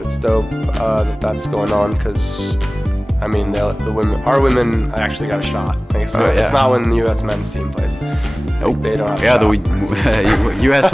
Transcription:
Already playing: A3 C#4 E4
0.04 C#2 C#5, closed hi-hat
0.16 closed hi-hat
0.27 D2 D3 C4 D4 F4 A4 D5 A5, kick, closed hi-hat
0.39 closed hi-hat
0.51 D3 F5, closed hi-hat
0.63 kick, closed hi-hat
0.74 D2, snare, clap, closed hi-hat, tambourine
0.86 D2, closed hi-hat
0.98 D3 F5, kick, closed hi-hat
1.10 closed hi-hat
1.21 D2, closed hi-hat
1.33 C5, closed hi-hat
1.45 D3 C4 D4 F4 A4 D5, closed hi-hat
1.56 D3 D5, closed hi-hat
1.68 D2 C5, snare, clap, closed hi-hat, tambourine
1.80 closed hi-hat
1.92 F#1, kick, closed hi-hat
2.04 closed hi-hat
2.15 G1 A3 B3 D4 G4 A4 D5, kick, closed hi-hat
2.27 closed hi-hat
2.39 G2 B4, closed hi-hat
2.50 kick, closed hi-hat
2.62 G1 B4, snare, clap, closed hi-hat, tambourine
2.74 G1, closed hi-hat
2.85 G2 D5, kick, closed hi-hat
2.98 closed hi-hat
3.09 G1, kick, closed hi-hat
3.21 closed hi-hat
3.32 G2 B3 D4 G4 A4 E5, kick, closed hi-hat
3.44 G2, closed hi-hat
3.55 G1, snare, clap, closed hi-hat, tambourine
3.67 closed hi-hat
3.79 C#2 B4, open hi-hat
3.91 closed hi-hat
4.03 D2 D3 C4 D4 F4 A4 D5 A5, kick, closed hi-hat
4.15 closed hi-hat
4.26 D3 F5, closed hi-hat
4.38 kick, closed hi-hat
4.49 D2, snare, clap, closed hi-hat, tambourine
4.61 D2, closed hi-hat
4.73 D3 F5, kick, closed hi-hat
4.85 closed hi-hat
4.96 D2, closed hi-hat
5.08 C5, closed hi-hat
5.20 D3 C4 D4 F4 A4 D5, closed hi-hat
5.32 D3 D5, closed hi-hat
5.43 D2 C5, snare, clap, closed hi-hat, tambourine
5.55 closed hi-hat
5.67 G#1, kick, closed hi-hat
5.79 closed hi-hat
5.90 A1 A3 C#4 E4 A4 C#5 E5, kick, closed hi-hat
6.02 closed hi-hat
6.14 A2 C#5, closed hi-hat
6.25 kick, closed hi-hat
6.37 A1 C#5, snare, clap, closed hi-hat, tambourine
6.49 A1, closed hi-hat
6.60 A2 E5, closed hi-hat
6.73 closed hi-hat
6.84 A1, kick, closed hi-hat
6.96 closed hi-hat
7.07 A2 E4 A4 C5 C#5, kick, closed hi-hat
7.19 A2, closed hi-hat
7.30 A1, snare, clap, closed hi-hat, tambourine
7.42 closed hi-hat
7.54 C#2 C#5, closed hi-hat
7.66 closed hi-hat
7.77 D2 D3 C4 D4 F4 A4 D5 A5, kick, closed hi-hat
7.89 closed hi-hat
8.01 D3 F5, closed hi-hat
8.13 kick, closed hi-hat
8.24 D2, snare, clap, closed hi-hat, tambourine
8.36 D2, closed hi-hat
8.48 D3 F5, kick, closed hi-hat
8.60 closed hi-hat
8.71 D2, closed hi-hat
8.83 C5, closed hi-hat
8.95 D3 C4 D4 F4 A4 E5, closed hi-hat
9.06 D3 D5, closed hi-hat
9.18 D2 C5, snare, clap, closed hi-hat, tambourine
9.30 closed hi-hat
9.42 F#1, kick, closed hi-hat
9.54 closed hi-hat
9.65 G1 A3 B3 D4 G4 A4 D5, kick, closed hi-hat
9.77 closed hi-hat
9.89 G2 B4, closed hi-hat
10.00 kick, closed hi-hat
10.12 G1 B4, snare, clap, closed hi-hat, tambourine
10.24 G1, closed hi-hat
10.35 G2 D5, kick, closed hi-hat
10.48 closed hi-hat
10.59 C2 C3 G3 E4 G4 C5, kick, closed hi-hat

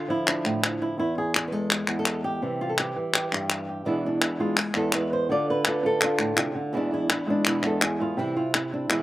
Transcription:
Already playing: D3 F4
0.08 F3 E4
0.27 D4, clap
0.45 A2, clap
0.64 F3, clap
0.82 E4
0.98 E2 E4
1.18 G#4
1.35 G#4, clap
1.48 B4
1.52 G#3 A4
1.70 G#4, clap
1.88 E2, clap
1.99 A4
2.06 clap
2.24 G4
2.42 C3 E3 G3
2.61 F4
2.69 A4
2.78 G4, clap
2.96 E3
3.14 G4, clap
3.32 G2 G3, clap
3.50 clap
3.69 G4
3.85 E2 B2 E3 G#3 B3 D4 E4
4.06 D4
4.21 E3 G#3 B3 E4, clap
4.39 E3 G#3 B3 E4 F4
4.57 G#4, muted nylon-string guitar stroke, clap
4.74 E2 E3 G#3 B3 E4 A4, clap
4.93 E3 G#3 B3 E4 B4, clap
5.13 C5
5.29 D3 A3 D4 F4 A4 D5
5.50 B4
5.65 D3 A3 D4 F4 A4, clap
5.83 A3 D4 F4 A4
6.01 F4, muted nylon-string guitar stroke, clap
6.19 A2 A3 D4 F4, clap
6.36 C3 A3 D4 F4, clap
6.55 D3
6.73 E2 B2 E3 G#3 B3 E4
6.77 D4
6.91 E3 G#3 B3 E4
7.09 E4, muted nylon-string guitar stroke, clap
7.27 E3 G#3 B3 D4 E4
7.45 E2 B2 E3 G#3 B3 E4, clap
7.63 E2 E3 G#3 B3 E4 A4, clap
7.81 G#4, muted nylon-string guitar stroke, clap
8.00 E3 G#3 B3 E4 F4
8.17 C3 E3 G3 C4 E4
8.36 G3 C4 E4 F4
8.54 E4, muted nylon-string guitar stroke, clap
8.72 G3 C4 D4 E4
8.90 E2 B2 E3 G#3 B3 E4, clap

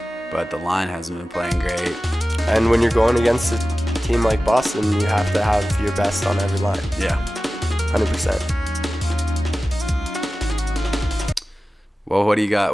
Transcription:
Already playing: B3 D#4 F#4
1.34 D#4
1.43 F4
1.51 D#1 F#3 C#4 D#4, kick, closed hi-hat, cabasa
1.69 closed hi-hat
1.78 F#4, snare, cabasa
1.86 snare, closed hi-hat, cabasa
1.95 snare
2.04 D#2, snare, closed hi-hat, open hi-hat
2.12 G#4, snare, closed hi-hat
2.21 A#4, closed hi-hat, cabasa
2.30 closed hi-hat, cabasa
2.38 D#4, snare, closed hi-hat
2.47 snare
2.56 snare, closed hi-hat, cabasa
2.65 kick, snare
2.73 snare, closed hi-hat, open hi-hat
2.82 snare, cabasa
2.91 C#4, kick, closed hi-hat, cabasa
3.08 closed hi-hat
3.17 cabasa
3.26 snare, closed hi-hat, cabasa
3.35 snare
3.43 D#2 F4, closed hi-hat, open hi-hat
3.52 snare, closed hi-hat
3.61 closed hi-hat, cabasa
3.70 closed hi-hat, cabasa
3.78 closed hi-hat
3.87 snare
3.96 A#1, snare, closed hi-hat, cabasa
4.04 kick, snare
4.13 A#1 D#4, closed hi-hat, open hi-hat
4.22 F4, cabasa
4.30 F#1 A#3 G#4, kick, closed hi-hat, cabasa
4.40 F4
4.48 closed hi-hat
4.57 F#4, snare, cabasa
4.65 snare, closed hi-hat, cabasa
4.74 snare
4.83 F#2, closed hi-hat, open hi-hat
4.92 G#4, snare, closed hi-hat
5.00 A#4, closed hi-hat, cabasa
5.09 closed hi-hat, cabasa
5.18 D#4, snare, closed hi-hat
5.27 snare
5.35 snare, closed hi-hat, cabasa
5.44 kick, snare
5.53 snare, closed hi-hat, open hi-hat
5.61 snare, cabasa
5.70 C#4, kick, closed hi-hat, cabasa
5.87 closed hi-hat
5.96 cabasa
6.05 snare, closed hi-hat, cabasa
6.14 snare
6.22 F#2 F4, snare, closed hi-hat, open hi-hat, cabasa
6.31 snare, closed hi-hat
6.40 snare, closed hi-hat, cabasa
6.48 closed hi-hat, cabasa
6.57 closed hi-hat
6.75 C#2, snare, closed hi-hat, cabasa
6.83 kick, snare
6.92 C#2 D#4, closed hi-hat, open hi-hat
7.01 F4, cabasa
7.09 D#1 C#4 D#4, kick, closed hi-hat, cabasa
7.27 closed hi-hat
7.36 F#4, snare, cabasa
7.44 snare, closed hi-hat, cabasa
7.53 snare
7.62 D#2, snare, closed hi-hat, open hi-hat
7.71 G#4, snare, closed hi-hat
7.79 A#4, closed hi-hat, cabasa
7.88 closed hi-hat, cabasa
7.97 D#4, snare, closed hi-hat
8.06 snare
8.14 snare, closed hi-hat, cabasa
8.23 kick, snare
8.32 snare, closed hi-hat, open hi-hat
8.40 snare, cabasa
8.49 C#4, kick, closed hi-hat, cabasa
8.66 closed hi-hat
8.75 cabasa
8.84 snare, closed hi-hat, cabasa
8.93 snare
9.01 D#2 F4, closed hi-hat, open hi-hat
9.10 snare, closed hi-hat
9.19 closed hi-hat, cabasa
9.28 closed hi-hat, cabasa
9.36 closed hi-hat
9.45 snare
9.54 A#1, snare, closed hi-hat, cabasa
9.63 kick, snare
9.71 A#1 D#4, closed hi-hat, open hi-hat
9.80 F4, cabasa
9.89 C#2 F#3 D#4 B4, kick, closed hi-hat, cabasa
10.06 closed hi-hat
10.15 F#4, snare, cabasa
10.23 snare, closed hi-hat, cabasa
10.32 snare
10.41 G#1, snare, closed hi-hat, open hi-hat
10.50 G#4, snare, closed hi-hat
10.58 F#4, closed hi-hat, cabasa
10.67 closed hi-hat, cabasa
10.76 F4, snare, closed hi-hat
10.85 snare
10.93 snare, closed hi-hat, cabasa
11.02 kick, snare
11.11 snare, closed hi-hat, open hi-hat
11.20 snare, cabasa
11.28 D#4, kick, closed hi-hat, cabasa

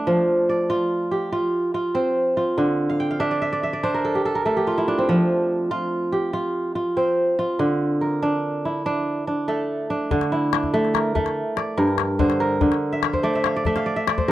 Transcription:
Already playing: A3 D4 E4 A4
0.07 F3
0.49 D5
0.70 F4
1.11 G4
1.32 F4
1.74 F4
1.95 C4 C5
2.37 F4
2.58 D3
2.90 F5
3.00 G5
3.11 F5
3.20 D4 E5
3.31 D5
3.42 E5
3.53 D5
3.63 E5
3.73 D5
3.83 D4 C5
3.94 A#4
4.05 A4
4.15 G4
4.25 A4
4.35 A#4
4.45 A3 A4
4.57 G4
4.67 F4
4.78 E4
4.88 D4
4.98 C4
5.09 F3
5.71 F4
6.12 G4
6.33 F4
6.75 F4
6.97 C4 C5
7.39 F4
7.59 D3
8.01 A#4
8.22 D4
8.65 E4
8.86 D4
9.27 D4
9.48 A3 A4
9.90 D4
10.11 D3, calabash thump
10.21 calabash click
10.32 E4
10.53 D4, calabash click
10.63 calabash thump
10.74 A3, calabash click
10.85 calabash click
10.94 A#4, calabash click
11.15 A3, calabash thump
11.26 calabash click
11.57 D5, calabash click
11.77 G2 A#4, calabash click
11.88 calabash click
11.98 calabash click
12.19 D3 C5, calabash thump
12.30 calabash click
12.40 A#4, calabash click
12.61 D3, calabash thump
12.72 calabash click
12.93 E5
13.03 F5, calabash click
13.13 C5, calabash thump
13.23 A3 D5, calabash click
13.34 E5, calabash click
13.44 F5, calabash click
13.56 D5
13.65 A3 E5, calabash thump
13.76 F5, calabash click
13.86 D5
13.96 E5
14.07 D5, calabash click
14.18 C5, calabash thump

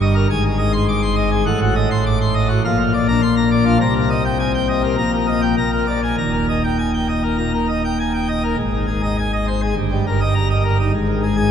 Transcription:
Already playing: G1 G2
0.02 D#5
0.15 A#4
0.31 G#1 G#2 G#5
0.45 G#4
0.59 D#5
0.73 C6
0.89 D6
1.02 C6
1.16 D#5
1.32 G#4
1.46 A1 A2 F#5
1.61 F#4
1.76 D#5
1.91 C6
2.06 D6
2.21 C6
2.35 D#5
2.49 F#4
2.64 A#1 A#2 F5
2.80 F4
2.94 D5
3.08 D4 A#5
3.22 C6
3.37 A#5
3.51 D5
3.65 D4 F4
3.81 C2 C3 A#5
3.95 A#4
4.10 D#5
4.25 G5
4.39 G#5
4.54 G5
4.69 D#5
4.83 A#4
4.98 A#1 A#2 A#5
5.13 A#4
5.27 D#5
5.42 G5
5.58 A#1 A#2 A#5
5.72 A#4
5.87 D5
6.03 G#5
6.18 D#1 D#2 A#5
6.33 A#4
6.49 D#5
6.64 G5
6.79 G#5
6.94 G5
7.09 D#5
7.23 A#4
7.38 A#2 A#5
7.53 A#4
7.69 D#5
7.85 G5
8.00 G#5
8.14 G5
8.29 D#5
8.43 A#4
8.58 G#1 G#2
8.73 D#3
8.88 G#4
9.03 D#5
9.19 G#5
9.33 D#5
9.48 C5
9.62 G#4
9.77 G1 G2
9.92 G3
10.07 A#4
10.21 D#5
10.35 A#5
10.50 D#5
10.64 A#4
10.80 D#4
10.94 G#1 G#2
11.09 D#3
11.23 G#4
11.37 G#5

